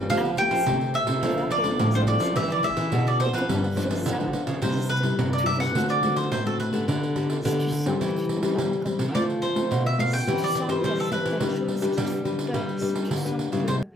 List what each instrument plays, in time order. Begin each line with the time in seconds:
0.10 nylon-string guitar F3 A3 C4 G4, mandolin F5, pandeiro
0.25 pandeiro
0.37 nylon-string guitar A3 C4 G4, mandolin G5, pandeiro
0.51 nylon-string guitar F3, pandeiro
0.66 nylon-string guitar C3 A3 C4 G4, pandeiro
0.81 pandeiro
0.94 mandolin E5, pandeiro
1.07 nylon-string guitar C3, pandeiro
1.23 nylon-string guitar F3 C4 D4 A4, pandeiro
1.38 pandeiro
1.50 mandolin D5, pandeiro
1.64 nylon-string guitar C4 D4 A4, pandeiro
1.79 nylon-string guitar A2 F3, pandeiro
1.94 nylon-string guitar C4 D4 A4, mandolin C5, pandeiro
2.07 nylon-string guitar C4 D4 A4, mandolin D5, pandeiro
2.20 nylon-string guitar F3, pandeiro
2.36 nylon-string guitar E3 B3 E4 G#4, mandolin E5, pandeiro
2.50 mandolin D5, pandeiro
2.63 nylon-string guitar B3 E4 G#4, mandolin E5, pandeiro
2.77 nylon-string guitar E3, pandeiro
2.92 nylon-string guitar B2 B3 E4 G#4, pandeiro
3.07 mandolin D5, pandeiro
3.20 mandolin C5, pandeiro
3.33 nylon-string guitar F3, mandolin B4, pandeiro
3.48 nylon-string guitar G2 F3 G3 B3 D4, pandeiro
3.64 pandeiro
3.76 nylon-string guitar F3 B3 D4, pandeiro
3.89 nylon-string guitar F3 B3 D4, pandeiro
4.05 nylon-string guitar D3, pandeiro
4.20 nylon-string guitar F3 B3 D4, pandeiro
4.33 nylon-string guitar F3 B3 D4, pandeiro
4.47 nylon-string guitar C#3, pandeiro
4.62 nylon-string guitar C3 G3 B3 E4, mandolin C5, pandeiro
4.77 pandeiro
4.89 mandolin B4, pandeiro
5.03 nylon-string guitar G3 B3 E4, pandeiro
5.19 nylon-string guitar G2 C3, pandeiro
5.33 mandolin D5, pandeiro
5.46 nylon-string guitar G3 B3 E4, mandolin E5, pandeiro
5.60 mandolin F#5, pandeiro
5.75 nylon-string guitar D3 A3 C4 F#4, pandeiro
5.90 mandolin D5, pandeiro
6.02 nylon-string guitar A3 C4 F#4, pandeiro
6.16 mandolin C5, pandeiro
6.31 nylon-string guitar A2, mandolin C5, pandeiro
6.46 nylon-string guitar A3 C4 F#4, mandolin A4, pandeiro
6.60 mandolin B4, pandeiro
6.72 nylon-string guitar D3 B3 G4 A4, pandeiro
6.88 nylon-string guitar D3, pandeiro
7.03 pandeiro
7.16 nylon-string guitar B3 G4 A4, pandeiro
7.30 pandeiro
7.45 nylon-string guitar D3 B3 G4 A4, pandeiro
7.60 pandeiro
7.72 pandeiro
7.86 nylon-string guitar G3 C4 G4, pandeiro
8.01 nylon-string guitar E3, pandeiro
8.16 pandeiro
8.29 pandeiro
8.42 nylon-string guitar G3 C4 G4, pandeiro
8.57 nylon-string guitar E3 G3, pandeiro
8.73 pandeiro
8.85 nylon-string guitar G3 C4 G4, pandeiro
8.99 nylon-string guitar C3, pandeiro
9.14 nylon-string guitar F3 A3 C4 F4, mandolin D5, pandeiro
9.30 pandeiro
9.42 mandolin C5, pandeiro
9.55 nylon-string guitar A3 C4 F4, pandeiro
9.71 nylon-string guitar B2, pandeiro
9.86 mandolin E5, pandeiro
9.98 nylon-string guitar A3 C4 F4, mandolin F5, pandeiro
10.13 mandolin G5, pandeiro
10.27 nylon-string guitar E3 C4 G4 B4, pandeiro
10.43 mandolin D5, pandeiro
10.55 pandeiro
10.68 nylon-string guitar C4 G4 B4, mandolin C5, pandeiro
10.84 nylon-string guitar E3 G3, mandolin C5, pandeiro
10.99 mandolin A4, pandeiro
11.11 nylon-string guitar C4 G4 B4, mandolin B4, pandeiro
11.26 nylon-string guitar E3, pandeiro
11.40 nylon-string guitar G3 D4 G4 B4, pandeiro
11.55 pandeiro
11.68 pandeiro
11.81 nylon-string guitar D4 G4 B4, pandeiro
11.97 nylon-string guitar D3 G3, pandeiro
12.12 pandeiro
12.24 nylon-string guitar D4 G4 B4, pandeiro
12.39 pandeiro
12.53 nylon-string guitar G3 D4 G4 B4, pandeiro
12.69 pandeiro
12.81 nylon-string guitar D4 G4 B4, pandeiro
12.96 pandeiro
13.10 nylon-string guitar D3, pandeiro
13.25 nylon-string guitar D4 G4 B4, pandeiro
13.39 pandeiro
13.52 nylon-string guitar C#3 G3 B3 E4, pandeiro
13.67 nylon-string guitar C3, mandolin C5, pandeiro